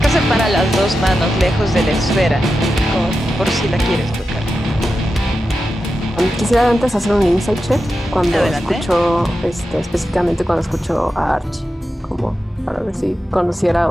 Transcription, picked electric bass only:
X:1
M:4/4
L:1/16
Q:1/4=88
K:none
V:1 name="Picked electric bass" clef=bass
D,,,2 D,,,2 D,,,2 A,,,2 D,,,2 D,,,2 C,,2 D,,,2 | D,,, D,,, D,,, D,,, ^F,,, D,,, _B,,, D,,, z D,,, D,,, D,,, D,,, D,,, C,, D,,, | D,,, D,,, D,,, D,,, ^F,,, D,,, _B,,, D,,, z D,,, D,,, D,,, D,,, D,,, C,, D,,, | D,,, D,,, D,,, D,,, ^F,,, D,,, _B,,, D,,, _E,,, B,,, D,,,2 E,,,2 A,,,2 |
D,,, D,,, D,,, D,,, ^F,,, D,,, _B,,, D,,, _E,,, B,,, D,,,2 E,,,2 A,,,2 |]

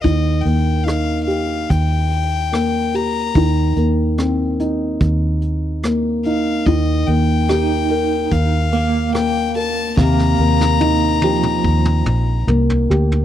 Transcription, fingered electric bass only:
X:1
M:4/4
L:1/8
Q:1/4=72
K:Eblyd
V:1 name="Fingered electric bass" clef=bass
E,, E,,3 E,,4 | E,, E,,3 E,,4 | E,, E,,3 E,,4 | E,, E,,3 E,, B,,, C,, D,, |]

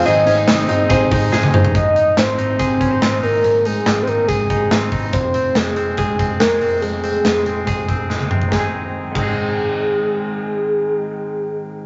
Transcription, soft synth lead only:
X:1
M:4/4
L:1/16
Q:1/4=142
K:Ab
V:1 name="Soft synth lead"
e12 z4 | e4 c4 c6 B2- | B2 A3- A/2 c/2 B2 A2 A4 z2 | c4 A4 A4 B4 |
A12- A2 z2 | A z4 z A8- A2- | A16 |]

